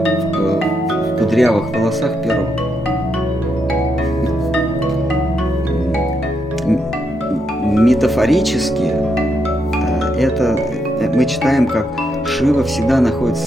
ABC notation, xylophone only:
X:1
M:4/4
L:1/16
Q:1/4=107
K:C#m
V:1 name="Xylophone"
e z d' z f z d' z4 z e z3 | e z c' z f z c' z3 g z e z3 | e z c' z f z c' z3 g z e z3 | [K:Dlyd] z f z e' z a z e' z8 |
z f z e' z a z e' z8 | z g z e' z b z e' z8 |]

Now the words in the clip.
э, в кудрявых волосах перо. Метафорически э, это мы читаем как Шива всегда находится в